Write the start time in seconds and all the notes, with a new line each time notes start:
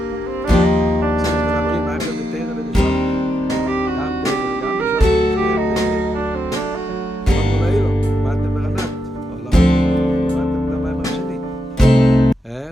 Already playing: G2 D3 G3 A#3 D4 G4
0.12 A#3
0.27 C4
0.44 D#3 D4
0.49 D#2 F3 A#3, kick, ride
0.53 G4
0.64 D#4
0.88 D#4
1.02 D4
1.24 A#3, snare, ride
1.63 G4
2.00 D#4, snare, ride
2.38 A#3
2.74 D#2 D#3 G3 C4, kick, ride
2.79 D4
3.13 D4
3.48 G3 D#4, snare, ride
3.67 G4
3.86 F#4
4.25 D4 G4, snare, ride
4.61 G3 G4
4.80 A#4
4.99 D2 F#3 A3 A4, kick, ride
5.04 F#4 A4
5.36 A3 G4
5.57 D#4
5.76 F#3, snare, ride
6.14 D4
6.35 C4
6.52 A3 D4, snare, ride
6.75 F#4
6.89 F#3
7.26 G1 G2 D3 G3 A#3, kick, closed hi-hat
7.30 D4 A4
7.65 D4
8.02 A4, closed hi-hat
8.39 D4
8.78 A4, snare, closed hi-hat
9.16 D4
9.52 D2 D3 F3 C4 D4, kick, closed hi-hat
9.56 A4
9.91 D4
10.29 A4, closed hi-hat
10.67 D4
11.04 A4, snare, closed hi-hat
11.43 D4
11.77 C2 C3 A3 C4, kick, closed hi-hat
11.82 D#4 A4
12.19 D#4